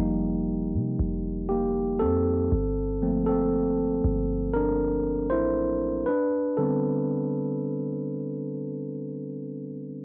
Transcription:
0.00 0.75 F1 loud
0.00 2.48 F3 medium
0.00 2.47 G3 medium
0.00 1.51 A#3 medium
0.00 2.48 D#4 medium
0.00 1.49 G4 medium
0.74 0.98 C3 loud
0.99 2.03 F1 loud
1.49 1.98 A#3 medium
1.49 2.02 G4 medium
1.99 2.49 F2 medium
1.99 3.02 C4 medium
1.99 3.23 A4 medium
2.52 4.00 G1 loud
3.02 3.70 F3 medium
3.02 3.70 A3 soft
3.02 3.70 A#3 soft
3.02 3.27 C4 medium
3.26 4.51 C4 medium
3.26 4.58 A4 medium
4.04 5.33 G1 loud
4.54 5.28 D4 medium
4.54 5.33 A#4 loud
5.30 6.04 A1 medium
5.30 6.04 E4 medium
5.30 6.09 C5 loud
6.06 6.55 D4 medium
6.06 6.59 B4 loud
6.57 10.04 D3 medium
6.57 10.04 G3 soft
6.57 10.04 B3 soft
6.57 9.60 C4 medium
6.57 9.59 A4 medium

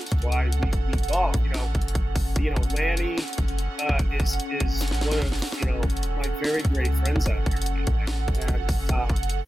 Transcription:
0.00 8.85 C#4 medium
0.00 2.33 A4 medium
0.00 2.33 F#5 medium
0.00 closed hi-hat medium
0.06 closed hi-hat medium
0.12 0.61 C#2 loud
0.12 kick medium
0.12 closed hi-hat medium
0.22 closed hi-hat soft
0.32 closed hi-hat medium
0.52 closed hi-hat medium
0.63 0.92 F#1 loud
0.63 kick medium
0.73 kick loud
0.73 closed hi-hat medium
0.93 1.32 F#1 loud
0.93 kick medium
0.93 closed hi-hat soft
0.98 closed hi-hat medium
1.03 closed hi-hat medium
1.08 closed hi-hat medium
1.13 closed hi-hat medium
1.34 1.73 A1 loud
1.34 kick medium
1.34 closed hi-hat medium
1.54 snare loud
1.54 closed hi-hat medium
1.75 1.94 F#1 loud
1.75 kick medium
1.75 closed hi-hat soft
1.82 closed hi-hat medium
1.88 closed hi-hat medium
1.95 2.15 F#1 loud
1.95 kick loud
1.95 closed hi-hat medium
2.15 2.35 F#1 loud
2.15 kick medium
2.15 open hi-hat medium
2.36 2.56 F#1 loud
2.36 9.45 A4 medium
2.36 5.59 F#5 medium
2.36 kick loud
2.36 closed hi-hat medium
2.56 3.05 F#1 loud
2.56 kick medium
2.56 closed hi-hat soft
2.63 closed hi-hat medium
2.70 closed hi-hat medium
2.76 closed hi-hat medium
2.97 closed hi-hat medium
3.18 snare loud
3.18 closed hi-hat soft
3.23 closed hi-hat medium
3.28 closed hi-hat medium
3.33 closed hi-hat medium
3.38 3.67 F#1 loud
3.38 kick medium
3.38 closed hi-hat medium
3.48 closed hi-hat soft
3.59 closed hi-hat medium
3.79 closed hi-hat medium
3.89 3.99 F#1 loud
3.89 kick medium
3.99 4.19 F#1 loud
3.99 kick loud
3.99 closed hi-hat medium
4.20 4.39 F#1 loud
4.20 kick medium
4.20 closed hi-hat medium
4.26 closed hi-hat medium
4.33 closed hi-hat soft
4.40 closed hi-hat medium
4.60 4.93 F#1 loud
4.60 kick medium
4.60 closed hi-hat medium
4.81 snare medium
4.81 closed hi-hat medium
4.88 5.20 A1 loud
4.88 snare medium
4.88 closed hi-hat medium
4.94 closed hi-hat medium
5.01 snare medium
5.01 closed hi-hat soft
5.12 snare medium
5.12 closed hi-hat medium
5.22 5.41 F#1 loud
5.22 kick loud
5.22 snare medium
5.22 closed hi-hat medium
5.29 snare medium
5.29 closed hi-hat medium
5.35 closed hi-hat medium
5.42 snare loud
5.42 open hi-hat medium
5.52 snare medium
5.62 5.82 F#1 loud
5.62 9.45 F#5 medium
5.62 kick loud
5.62 closed hi-hat medium
5.83 6.05 F#1 loud
5.83 kick medium
5.83 closed hi-hat soft
5.90 closed hi-hat medium
5.97 closed hi-hat medium
6.03 6.32 E1 loud
6.03 closed hi-hat medium
6.24 closed hi-hat medium
6.44 snare loud
6.44 closed hi-hat soft
6.49 closed hi-hat medium
6.54 closed hi-hat medium
6.59 closed hi-hat medium
6.65 7.14 C#2 loud
6.65 kick medium
6.65 closed hi-hat medium
6.75 closed hi-hat soft
6.85 closed hi-hat medium
7.05 closed hi-hat medium
7.16 7.45 F#1 loud
7.16 kick medium
7.26 kick loud
7.26 closed hi-hat medium
7.46 7.85 F#1 loud
7.46 kick medium
7.46 closed hi-hat soft
7.51 closed hi-hat medium
7.56 closed hi-hat medium
7.62 closed hi-hat medium
7.66 closed hi-hat medium
7.87 8.26 A1 loud
7.87 kick medium
7.87 closed hi-hat medium
8.07 snare loud
8.07 closed hi-hat medium
8.28 8.47 F#1 loud
8.28 kick medium
8.28 closed hi-hat soft
8.35 closed hi-hat medium
8.42 closed hi-hat medium
8.48 8.68 F#1 loud
8.48 kick loud
8.48 closed hi-hat medium
8.69 8.88 F#1 loud
8.69 kick medium
8.69 open hi-hat medium
8.89 9.09 F#1 loud
8.89 9.45 C#4 medium
8.89 kick loud
8.89 closed hi-hat medium
9.10 9.45 F#1 loud
9.10 kick medium
9.10 closed hi-hat soft
9.16 closed hi-hat medium
9.23 closed hi-hat medium
9.29 closed hi-hat medium

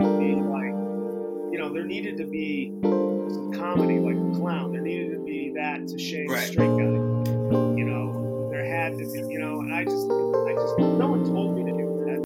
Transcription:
0.00 2.78 G3 medium
0.00 2.79 D4 medium
0.00 2.80 F4 medium
0.00 2.80 A4 medium
0.05 2.81 A#4 medium
2.83 3.77 G3 medium
2.83 3.77 D4 medium
2.83 3.78 F4 medium
2.83 3.78 A4 medium
2.83 2.91 A#4 medium
2.92 3.81 C5 medium
3.75 6.53 F3 medium
3.75 6.54 C4 medium
3.75 6.55 D#4 medium
3.75 6.55 G4 medium
3.80 6.56 A4 medium
6.58 7.49 A#2 medium
6.58 7.50 A#3 medium
6.58 7.51 D4 medium
6.58 7.53 G#4 medium
6.58 7.53 C5 medium
7.50 10.75 A#2 medium
7.50 10.76 A#3 medium
7.50 10.76 D4 medium
7.50 9.37 G4 medium
7.55 9.37 C5 medium
9.87 10.09 G4 medium
10.10 10.33 G4 medium
10.10 10.32 A#4 medium
10.34 10.56 A4 medium
10.34 10.56 C5 medium
10.57 11.02 A#4 medium
10.57 11.01 D5 medium
10.78 12.24 F3 medium
10.78 12.24 C4 medium
10.78 12.24 D4 medium
10.78 12.24 D#4 medium
10.78 12.24 G4 medium
10.83 12.24 A4 medium

